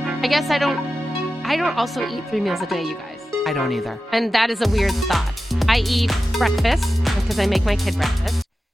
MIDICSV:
0, 0, Header, 1, 8, 480
1, 0, Start_track
1, 0, Key_signature, -6, "minor"
1, 0, Tempo, 483871
1, 770, Time_signature, 4, 2, 24, 8
1, 8356, End_track
2, 0, Start_track
2, 0, Title_t, "String section"
2, 0, Program_c, 0, 48
2, 0, Note_on_c, 0, 63, 70
2, 0, Note_on_c, 0, 73, 61
2, 0, Note_on_c, 0, 78, 64
2, 4130, Note_off_c, 0, 63, 0
2, 4130, Note_off_c, 0, 78, 0
2, 4131, Note_off_c, 0, 73, 0
2, 8356, End_track
3, 0, Start_track
3, 0, Title_t, "Digital synth lead"
3, 0, Program_c, 1, 84
3, 1140, Note_on_c, 1, 66, 85
3, 1245, Note_off_c, 1, 66, 0
3, 2691, Note_on_c, 1, 66, 89
3, 2775, Note_off_c, 1, 66, 0
3, 2822, Note_on_c, 1, 66, 73
3, 2891, Note_off_c, 1, 66, 0
3, 3302, Note_on_c, 1, 68, 89
3, 3782, Note_off_c, 1, 68, 0
3, 4980, Note_on_c, 1, 66, 88
3, 5085, Note_off_c, 1, 66, 0
3, 6292, Note_on_c, 1, 68, 85
3, 6375, Note_off_c, 1, 68, 0
3, 6422, Note_on_c, 1, 68, 75
3, 6491, Note_off_c, 1, 68, 0
3, 8356, End_track
4, 0, Start_track
4, 0, Title_t, "Analog synth pad"
4, 0, Program_c, 2, 89
4, 0, Note_on_c, 2, 51, 74
4, 0, Note_on_c, 2, 58, 70
4, 0, Note_on_c, 2, 61, 72
4, 0, Note_on_c, 2, 66, 88
4, 4090, Note_off_c, 2, 61, 0
4, 4091, Note_off_c, 2, 51, 0
4, 4091, Note_off_c, 2, 58, 0
4, 4091, Note_off_c, 2, 66, 0
4, 8356, End_track
5, 0, Start_track
5, 0, Title_t, "Horn section"
5, 0, Program_c, 3, 61
5, 49, Note_on_c, 3, 53, 79
5, 49, Note_on_c, 3, 54, 75
5, 49, Note_on_c, 3, 61, 66
5, 49, Note_on_c, 3, 65, 86
5, 125, Note_off_c, 3, 53, 0
5, 125, Note_off_c, 3, 54, 0
5, 125, Note_off_c, 3, 61, 0
5, 125, Note_off_c, 3, 65, 0
5, 660, Note_on_c, 3, 53, 86
5, 660, Note_on_c, 3, 54, 82
5, 660, Note_on_c, 3, 65, 93
5, 661, Note_on_c, 3, 61, 77
5, 723, Note_off_c, 3, 53, 0
5, 723, Note_off_c, 3, 54, 0
5, 723, Note_off_c, 3, 61, 0
5, 723, Note_off_c, 3, 65, 0
5, 1620, Note_on_c, 3, 61, 79
5, 1621, Note_on_c, 3, 53, 93
5, 1621, Note_on_c, 3, 54, 88
5, 1621, Note_on_c, 3, 65, 101
5, 1683, Note_off_c, 3, 53, 0
5, 1683, Note_off_c, 3, 54, 0
5, 1683, Note_off_c, 3, 61, 0
5, 1683, Note_off_c, 3, 65, 0
5, 1969, Note_on_c, 3, 54, 85
5, 1969, Note_on_c, 3, 61, 79
5, 1970, Note_on_c, 3, 53, 85
5, 1970, Note_on_c, 3, 65, 93
5, 2045, Note_off_c, 3, 53, 0
5, 2045, Note_off_c, 3, 54, 0
5, 2045, Note_off_c, 3, 61, 0
5, 2045, Note_off_c, 3, 65, 0
5, 2449, Note_on_c, 3, 53, 73
5, 2449, Note_on_c, 3, 54, 72
5, 2449, Note_on_c, 3, 61, 64
5, 2449, Note_on_c, 3, 65, 80
5, 2525, Note_off_c, 3, 53, 0
5, 2525, Note_off_c, 3, 54, 0
5, 2525, Note_off_c, 3, 61, 0
5, 2525, Note_off_c, 3, 65, 0
5, 3540, Note_on_c, 3, 53, 73
5, 3540, Note_on_c, 3, 54, 73
5, 3540, Note_on_c, 3, 61, 68
5, 3540, Note_on_c, 3, 65, 80
5, 3640, Note_off_c, 3, 53, 0
5, 3640, Note_off_c, 3, 54, 0
5, 3640, Note_off_c, 3, 61, 0
5, 3640, Note_off_c, 3, 65, 0
5, 8356, End_track
6, 0, Start_track
6, 0, Title_t, "Wobble bass"
6, 0, Program_c, 4, 39
6, 4610, Note_on_c, 4, 39, 98
6, 4960, Note_off_c, 4, 39, 0
6, 5462, Note_on_c, 4, 39, 94
6, 5681, Note_off_c, 4, 39, 0
6, 5701, Note_on_c, 4, 41, 100
6, 6032, Note_off_c, 4, 41, 0
6, 6050, Note_on_c, 4, 39, 99
6, 6400, Note_off_c, 4, 39, 0
6, 6421, Note_on_c, 4, 39, 96
6, 6640, Note_off_c, 4, 39, 0
6, 6661, Note_on_c, 4, 39, 103
6, 6992, Note_off_c, 4, 39, 0
6, 7010, Note_on_c, 4, 39, 96
6, 7233, Note_off_c, 4, 39, 0
6, 7249, Note_on_c, 4, 39, 97
6, 7600, Note_off_c, 4, 39, 0
6, 7620, Note_on_c, 4, 41, 99
6, 7952, Note_off_c, 4, 41, 0
6, 7970, Note_on_c, 4, 39, 98
6, 8320, Note_off_c, 4, 39, 0
6, 8356, End_track
7, 0, Start_track
7, 0, Title_t, "Sub drop"
7, 0, Program_c, 5, 103
7, 4610, Note_on_c, 5, 60, 72
7, 6530, Note_off_c, 5, 60, 0
7, 8356, End_track
8, 0, Start_track
8, 0, Title_t, "Drums"
8, 661, Note_on_c, 9, 69, 29
8, 661, Note_on_c, 9, 76, 52
8, 760, Note_off_c, 9, 69, 0
8, 760, Note_off_c, 9, 76, 0
8, 769, Note_on_c, 9, 69, 38
8, 769, Note_on_c, 9, 76, 78
8, 868, Note_off_c, 9, 69, 0
8, 868, Note_off_c, 9, 76, 0
8, 900, Note_on_c, 9, 69, 25
8, 1000, Note_off_c, 9, 69, 0
8, 1009, Note_on_c, 9, 69, 66
8, 1108, Note_off_c, 9, 69, 0
8, 1140, Note_on_c, 9, 69, 29
8, 1239, Note_off_c, 9, 69, 0
8, 1380, Note_on_c, 9, 69, 26
8, 1480, Note_off_c, 9, 69, 0
8, 1489, Note_on_c, 9, 69, 65
8, 1588, Note_off_c, 9, 69, 0
8, 2449, Note_on_c, 9, 69, 65
8, 2548, Note_off_c, 9, 69, 0
8, 2581, Note_on_c, 9, 69, 28
8, 2581, Note_on_c, 9, 76, 56
8, 2680, Note_off_c, 9, 69, 0
8, 2680, Note_off_c, 9, 76, 0
8, 2689, Note_on_c, 9, 69, 40
8, 2689, Note_on_c, 9, 76, 80
8, 2788, Note_off_c, 9, 76, 0
8, 2789, Note_off_c, 9, 69, 0
8, 2821, Note_on_c, 9, 69, 26
8, 2920, Note_off_c, 9, 69, 0
8, 2929, Note_on_c, 9, 69, 69
8, 3028, Note_off_c, 9, 69, 0
8, 3060, Note_on_c, 9, 69, 30
8, 3160, Note_off_c, 9, 69, 0
8, 3170, Note_on_c, 9, 69, 39
8, 3269, Note_off_c, 9, 69, 0
8, 3300, Note_on_c, 9, 69, 26
8, 3400, Note_off_c, 9, 69, 0
8, 3409, Note_on_c, 9, 69, 68
8, 3508, Note_off_c, 9, 69, 0
8, 3540, Note_on_c, 9, 69, 31
8, 3639, Note_off_c, 9, 69, 0
8, 3650, Note_on_c, 9, 69, 41
8, 3749, Note_off_c, 9, 69, 0
8, 3782, Note_on_c, 9, 69, 27
8, 3881, Note_off_c, 9, 69, 0
8, 3890, Note_on_c, 9, 69, 70
8, 3989, Note_off_c, 9, 69, 0
8, 4022, Note_on_c, 9, 69, 28
8, 4122, Note_off_c, 9, 69, 0
8, 4610, Note_on_c, 9, 36, 118
8, 4612, Note_on_c, 9, 42, 81
8, 4612, Note_on_c, 9, 49, 100
8, 4612, Note_on_c, 9, 51, 85
8, 4612, Note_on_c, 9, 69, 46
8, 4709, Note_off_c, 9, 36, 0
8, 4711, Note_off_c, 9, 42, 0
8, 4711, Note_off_c, 9, 49, 0
8, 4711, Note_off_c, 9, 51, 0
8, 4711, Note_off_c, 9, 69, 0
8, 4738, Note_on_c, 9, 51, 42
8, 4742, Note_on_c, 9, 42, 36
8, 4742, Note_on_c, 9, 69, 30
8, 4742, Note_on_c, 9, 76, 75
8, 4837, Note_off_c, 9, 51, 0
8, 4841, Note_off_c, 9, 42, 0
8, 4841, Note_off_c, 9, 69, 0
8, 4841, Note_off_c, 9, 76, 0
8, 4851, Note_on_c, 9, 46, 101
8, 4851, Note_on_c, 9, 51, 70
8, 4851, Note_on_c, 9, 69, 81
8, 4851, Note_on_c, 9, 76, 57
8, 4950, Note_off_c, 9, 46, 0
8, 4950, Note_off_c, 9, 51, 0
8, 4950, Note_off_c, 9, 69, 0
8, 4950, Note_off_c, 9, 76, 0
8, 4982, Note_on_c, 9, 42, 38
8, 4982, Note_on_c, 9, 69, 35
8, 4988, Note_on_c, 9, 51, 43
8, 5082, Note_off_c, 9, 42, 0
8, 5082, Note_off_c, 9, 69, 0
8, 5088, Note_off_c, 9, 51, 0
8, 5089, Note_on_c, 9, 38, 114
8, 5090, Note_on_c, 9, 36, 105
8, 5090, Note_on_c, 9, 42, 85
8, 5090, Note_on_c, 9, 69, 45
8, 5092, Note_on_c, 9, 39, 126
8, 5094, Note_on_c, 9, 51, 93
8, 5188, Note_off_c, 9, 38, 0
8, 5189, Note_off_c, 9, 36, 0
8, 5189, Note_off_c, 9, 42, 0
8, 5189, Note_off_c, 9, 69, 0
8, 5191, Note_off_c, 9, 39, 0
8, 5193, Note_off_c, 9, 51, 0
8, 5221, Note_on_c, 9, 42, 38
8, 5221, Note_on_c, 9, 69, 31
8, 5320, Note_off_c, 9, 42, 0
8, 5320, Note_off_c, 9, 69, 0
8, 5328, Note_on_c, 9, 51, 61
8, 5330, Note_on_c, 9, 46, 92
8, 5330, Note_on_c, 9, 69, 73
8, 5427, Note_off_c, 9, 51, 0
8, 5429, Note_off_c, 9, 46, 0
8, 5429, Note_off_c, 9, 69, 0
8, 5463, Note_on_c, 9, 42, 55
8, 5463, Note_on_c, 9, 69, 33
8, 5562, Note_off_c, 9, 42, 0
8, 5562, Note_off_c, 9, 69, 0
8, 5570, Note_on_c, 9, 36, 123
8, 5570, Note_on_c, 9, 51, 91
8, 5571, Note_on_c, 9, 42, 85
8, 5571, Note_on_c, 9, 69, 47
8, 5669, Note_off_c, 9, 36, 0
8, 5670, Note_off_c, 9, 42, 0
8, 5670, Note_off_c, 9, 51, 0
8, 5671, Note_off_c, 9, 69, 0
8, 5702, Note_on_c, 9, 42, 37
8, 5702, Note_on_c, 9, 69, 30
8, 5801, Note_off_c, 9, 42, 0
8, 5801, Note_off_c, 9, 69, 0
8, 5810, Note_on_c, 9, 46, 107
8, 5810, Note_on_c, 9, 51, 69
8, 5810, Note_on_c, 9, 69, 79
8, 5909, Note_off_c, 9, 46, 0
8, 5909, Note_off_c, 9, 51, 0
8, 5909, Note_off_c, 9, 69, 0
8, 5942, Note_on_c, 9, 42, 37
8, 5942, Note_on_c, 9, 69, 34
8, 6041, Note_off_c, 9, 42, 0
8, 6041, Note_off_c, 9, 69, 0
8, 6047, Note_on_c, 9, 46, 74
8, 6049, Note_on_c, 9, 38, 124
8, 6050, Note_on_c, 9, 36, 102
8, 6050, Note_on_c, 9, 42, 79
8, 6050, Note_on_c, 9, 69, 45
8, 6052, Note_on_c, 9, 39, 121
8, 6146, Note_off_c, 9, 46, 0
8, 6148, Note_off_c, 9, 38, 0
8, 6149, Note_off_c, 9, 36, 0
8, 6149, Note_off_c, 9, 42, 0
8, 6150, Note_off_c, 9, 69, 0
8, 6151, Note_off_c, 9, 39, 0
8, 6181, Note_on_c, 9, 38, 41
8, 6181, Note_on_c, 9, 42, 58
8, 6182, Note_on_c, 9, 69, 31
8, 6281, Note_off_c, 9, 38, 0
8, 6281, Note_off_c, 9, 42, 0
8, 6281, Note_off_c, 9, 69, 0
8, 6291, Note_on_c, 9, 46, 94
8, 6291, Note_on_c, 9, 69, 80
8, 6291, Note_on_c, 9, 76, 75
8, 6296, Note_on_c, 9, 51, 68
8, 6390, Note_off_c, 9, 46, 0
8, 6390, Note_off_c, 9, 69, 0
8, 6390, Note_off_c, 9, 76, 0
8, 6395, Note_off_c, 9, 51, 0
8, 6421, Note_on_c, 9, 42, 37
8, 6421, Note_on_c, 9, 69, 34
8, 6422, Note_on_c, 9, 38, 47
8, 6520, Note_off_c, 9, 42, 0
8, 6520, Note_off_c, 9, 69, 0
8, 6521, Note_off_c, 9, 38, 0
8, 6524, Note_on_c, 9, 51, 92
8, 6530, Note_on_c, 9, 36, 121
8, 6531, Note_on_c, 9, 42, 81
8, 6531, Note_on_c, 9, 69, 43
8, 6624, Note_off_c, 9, 51, 0
8, 6629, Note_off_c, 9, 36, 0
8, 6630, Note_off_c, 9, 42, 0
8, 6630, Note_off_c, 9, 69, 0
8, 6662, Note_on_c, 9, 42, 36
8, 6662, Note_on_c, 9, 69, 28
8, 6662, Note_on_c, 9, 76, 72
8, 6761, Note_off_c, 9, 42, 0
8, 6761, Note_off_c, 9, 69, 0
8, 6761, Note_off_c, 9, 76, 0
8, 6770, Note_on_c, 9, 51, 66
8, 6771, Note_on_c, 9, 46, 109
8, 6771, Note_on_c, 9, 69, 79
8, 6771, Note_on_c, 9, 76, 62
8, 6869, Note_off_c, 9, 51, 0
8, 6870, Note_off_c, 9, 46, 0
8, 6870, Note_off_c, 9, 69, 0
8, 6870, Note_off_c, 9, 76, 0
8, 6903, Note_on_c, 9, 42, 39
8, 6903, Note_on_c, 9, 69, 34
8, 7002, Note_off_c, 9, 42, 0
8, 7002, Note_off_c, 9, 69, 0
8, 7006, Note_on_c, 9, 51, 86
8, 7010, Note_on_c, 9, 36, 107
8, 7011, Note_on_c, 9, 42, 78
8, 7011, Note_on_c, 9, 69, 45
8, 7013, Note_on_c, 9, 38, 121
8, 7013, Note_on_c, 9, 39, 126
8, 7106, Note_off_c, 9, 51, 0
8, 7109, Note_off_c, 9, 36, 0
8, 7111, Note_off_c, 9, 42, 0
8, 7111, Note_off_c, 9, 69, 0
8, 7112, Note_off_c, 9, 38, 0
8, 7113, Note_off_c, 9, 39, 0
8, 7143, Note_on_c, 9, 42, 38
8, 7143, Note_on_c, 9, 69, 30
8, 7242, Note_off_c, 9, 42, 0
8, 7242, Note_off_c, 9, 69, 0
8, 7248, Note_on_c, 9, 51, 70
8, 7251, Note_on_c, 9, 46, 94
8, 7251, Note_on_c, 9, 69, 70
8, 7347, Note_off_c, 9, 51, 0
8, 7350, Note_off_c, 9, 46, 0
8, 7351, Note_off_c, 9, 69, 0
8, 7383, Note_on_c, 9, 42, 52
8, 7383, Note_on_c, 9, 69, 33
8, 7482, Note_off_c, 9, 42, 0
8, 7482, Note_off_c, 9, 69, 0
8, 7490, Note_on_c, 9, 36, 127
8, 7490, Note_on_c, 9, 51, 89
8, 7491, Note_on_c, 9, 42, 82
8, 7491, Note_on_c, 9, 69, 44
8, 7589, Note_off_c, 9, 36, 0
8, 7590, Note_off_c, 9, 42, 0
8, 7590, Note_off_c, 9, 51, 0
8, 7591, Note_off_c, 9, 69, 0
8, 7623, Note_on_c, 9, 42, 36
8, 7623, Note_on_c, 9, 69, 31
8, 7722, Note_off_c, 9, 42, 0
8, 7722, Note_off_c, 9, 69, 0
8, 7727, Note_on_c, 9, 51, 60
8, 7731, Note_on_c, 9, 38, 38
8, 7731, Note_on_c, 9, 46, 107
8, 7731, Note_on_c, 9, 69, 72
8, 7827, Note_off_c, 9, 51, 0
8, 7830, Note_off_c, 9, 38, 0
8, 7830, Note_off_c, 9, 46, 0
8, 7830, Note_off_c, 9, 69, 0
8, 7863, Note_on_c, 9, 42, 37
8, 7863, Note_on_c, 9, 69, 32
8, 7864, Note_on_c, 9, 51, 42
8, 7962, Note_off_c, 9, 42, 0
8, 7962, Note_off_c, 9, 69, 0
8, 7963, Note_off_c, 9, 51, 0
8, 7970, Note_on_c, 9, 36, 109
8, 7970, Note_on_c, 9, 38, 118
8, 7971, Note_on_c, 9, 42, 81
8, 7971, Note_on_c, 9, 69, 43
8, 7973, Note_on_c, 9, 39, 123
8, 7977, Note_on_c, 9, 51, 89
8, 8069, Note_off_c, 9, 36, 0
8, 8069, Note_off_c, 9, 38, 0
8, 8070, Note_off_c, 9, 42, 0
8, 8071, Note_off_c, 9, 69, 0
8, 8072, Note_off_c, 9, 39, 0
8, 8076, Note_off_c, 9, 51, 0
8, 8103, Note_on_c, 9, 42, 57
8, 8103, Note_on_c, 9, 69, 31
8, 8202, Note_off_c, 9, 42, 0
8, 8202, Note_off_c, 9, 69, 0
8, 8211, Note_on_c, 9, 46, 96
8, 8211, Note_on_c, 9, 69, 76
8, 8216, Note_on_c, 9, 51, 66
8, 8310, Note_off_c, 9, 46, 0
8, 8310, Note_off_c, 9, 69, 0
8, 8315, Note_off_c, 9, 51, 0
8, 8356, End_track
0, 0, End_of_file